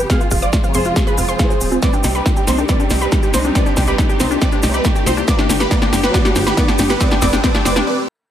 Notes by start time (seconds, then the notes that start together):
Already playing: riser
0.10 C3 F3 G#3 C4 F4 G#4 F5 F6, kick, snare, closed hi-hat, cabasa
0.21 F4 F5, closed hi-hat, cabasa
0.31 F1 F4 G#4 F5, kick, open hi-hat, cabasa
0.42 F4 C5 D5 D6, closed hi-hat, cabasa
0.53 F4 G#4 F5, kick, snare, closed hi-hat, cabasa
0.64 F4 C5 F5, closed hi-hat, cabasa
0.74 F1 C4 G#4 C5 C6, open hi-hat, cabasa
0.85 F4 F5, closed hi-hat, cabasa
0.96 F4 G#4 F5, kick, snare, closed hi-hat, cabasa
1.07 G#4 B4 C5 B5, closed hi-hat, cabasa
1.18 F1 C4 F4 F5, open hi-hat, cabasa
1.28 F4 G#4 C5 C6, closed hi-hat, cabasa
1.39 F5, kick, snare, closed hi-hat, cabasa
1.50 C5, closed hi-hat, cabasa
1.61 D#1 C4, open hi-hat, cabasa
1.72 C4, closed hi-hat, cabasa
1.82 G3 C4 D4 D#4 B4 D5 D6, kick, snare, closed hi-hat, cabasa
1.93 D4 G4 G5, closed hi-hat, cabasa
2.03 C2 D#4 G4 G5, snare, open hi-hat, cabasa
2.15 G4 B4 B5, cabasa
2.26 D#4 G4 G5, kick, snare, closed hi-hat, cabasa
2.36 G4 G5, closed hi-hat, cabasa
2.47 C2 C4 D#4 C5 C6, snare, open hi-hat, cabasa
2.58 D4 G4 G5, closed hi-hat, cabasa
2.69 C4 B4 D5 D6, kick, snare, closed hi-hat, cabasa
2.80 D4 G4 G5, closed hi-hat, cabasa
2.90 C2 D#4 G4 G5, snare, open hi-hat, cabasa
3.01 G4 B4 B5, closed hi-hat, cabasa
3.12 D#4 G4 G5, kick, snare, closed hi-hat, cabasa
3.23 G4 G5, closed hi-hat, cabasa
3.34 C2 C4 D#4 C5 C6, snare, open hi-hat, cabasa
3.44 D4 G4 G5, closed hi-hat, cabasa
3.55 C4 B4 D5 D6, kick, snare, closed hi-hat, cabasa
3.66 D4 G4 G5, closed hi-hat, cabasa
3.77 C2 D#4 G4 G5, kick, snare, open hi-hat, cabasa
3.87 G4 B4 B5, closed hi-hat, cabasa
3.98 D#4 G4 G5, kick, snare, closed hi-hat, cabasa
4.09 G4 G5, closed hi-hat, cabasa
4.20 C2 C4 D#4 C5 C6, snare, open hi-hat, cabasa
4.31 D4 G4 G5, cabasa
4.41 C4 B4 D5 D6, kick, snare, closed hi-hat, cabasa
4.52 D4 G4 G5, closed hi-hat, cabasa
4.63 C2 D#4 G4 G5, snare, open hi-hat, cabasa
4.74 G4 B4 B5, closed hi-hat, cabasa
4.85 D#4 G4 G5, kick, snare, closed hi-hat, cabasa
4.95 G4 G5, closed hi-hat, cabasa
5.06 C2 C4 D#4 C5 C6, snare, open hi-hat, cabasa
5.17 D4 G4 G5, closed hi-hat, cabasa
5.28 D3 G3 B3 G4 B4 D5 D6, kick, snare, closed hi-hat, cabasa
5.39 D4 G4 G5, snare, closed hi-hat, cabasa
5.49 G1 D4 G4 G5, snare, open hi-hat, cabasa
5.60 G4 B4 B5, snare, closed hi-hat, cabasa
5.71 B3 B4 D5 D6, kick, snare, closed hi-hat, cabasa
5.82 D4 G4 G5, snare, closed hi-hat, cabasa
5.93 G1 D4 G4 G5, snare, open hi-hat, cabasa
6.03 G4 B4 B5, snare, closed hi-hat, cabasa
6.14 B3 B4 D5 D6, kick, snare, closed hi-hat, cabasa
6.25 D4 G4 G5, snare, closed hi-hat, cabasa
6.36 G1 D4 G4 G5, snare, open hi-hat, cabasa
6.47 G4 B4 B5, snare, closed hi-hat, cabasa
6.57 B3 B4 D5 D6, kick, snare, closed hi-hat, cabasa
6.68 D4 G4 G5, snare, closed hi-hat, cabasa
6.78 G1 D4 G4 G5, snare, open hi-hat, cabasa
6.89 G4 B4 B5, snare, closed hi-hat, cabasa
7.00 C3 F3 G#3 C4 F4 B4 D5 D6, kick, snare, closed hi-hat, cabasa
7.11 D4 G4 G5, snare, closed hi-hat, cabasa
7.22 F1 C4 B4 D5 D6, kick, snare, open hi-hat, cabasa
7.33 D4 G4 G5, snare, cabasa
7.43 C4 B4 D5 D6, kick, snare, closed hi-hat, cabasa
7.54 D4 G4 G5, snare, closed hi-hat, cabasa
7.65 F1 C4 B4 D5 D6, snare, open hi-hat, cabasa
7.76 D4 G4 G5, snare, closed hi-hat, cabasa
7.87 B4 D5
7.98 G4